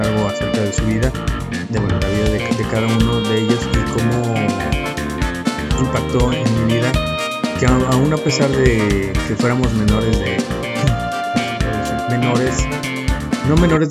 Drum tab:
CC |----------------|x---------------|----------------|----------------|
HH |xxxx-xoxxxxx----|-xxx-xxxxxxx-xxx|xxxx-xxxxxxx-xxx|xxxx-xxxxxxx-xxx|
SD |-o--o-------o---|----o--o----o--o|-o--o--o----o---|----o--o----o---|
T2 |--------------o-|----------------|----------------|----------------|
FT |---------------o|----------------|----------------|----------------|
BD |------o-o-o-----|o-o-----o-----o-|------o---o---o-|--o-----o-----o-|

CC |----------------|----------------|----------------|
HH |xxxx-xoxxxxx-xox|xxxx-xxxxxxx-xxx|xxxx-xxxxxxx-xxx|
SD |----o--o----o--o|----o--o----o---|----o--o----o---|
T2 |----------------|----------------|----------------|
FT |----------------|----------------|----------------|
BD |------o-o-o---o-|o-o-----o-----o-|------o---o---o-|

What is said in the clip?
algo acerca de su vida, de bueno, la vida de, cada uno de ellos y cómo impactó en mi vida. Que aún a pesar de que fuéramos menores de, menores, no menores